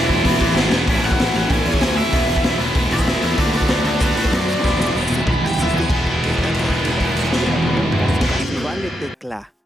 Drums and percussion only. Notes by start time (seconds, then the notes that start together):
0.09 kick
0.25 kick, open hi-hat
0.41 kick
0.56 snare
0.72 snare
0.88 kick, open hi-hat
1.04 open hi-hat
1.11 kick
1.20 snare, open hi-hat
1.35 open hi-hat
1.50 kick, open hi-hat
1.66 open hi-hat
1.74 kick
1.81 snare, open hi-hat
1.98 open hi-hat
2.13 kick, open hi-hat
2.30 open hi-hat
2.36 kick
2.44 snare, open hi-hat
2.59 open hi-hat
2.75 kick, open hi-hat
2.91 open hi-hat
2.99 kick
3.07 snare, open hi-hat
3.22 open hi-hat
3.38 kick, open hi-hat
3.54 open hi-hat
3.61 kick
3.68 snare, open hi-hat
3.85 open hi-hat
4.01 kick, open hi-hat
4.17 open hi-hat
4.25 kick
4.33 snare, open hi-hat
4.48 open hi-hat
4.64 kick, snare
4.80 snare
5.12 high tom
5.27 kick, mid tom
5.58 floor tom
5.74 floor tom
5.90 kick, crash
6.06 kick, crash
6.24 crash
6.38 kick, crash
6.54 crash
6.69 kick, crash
6.85 crash
7.00 kick, crash
7.17 crash
7.32 snare
7.46 high tom
7.62 high tom
7.77 mid tom
7.92 mid tom
8.08 floor tom
8.21 kick, snare, crash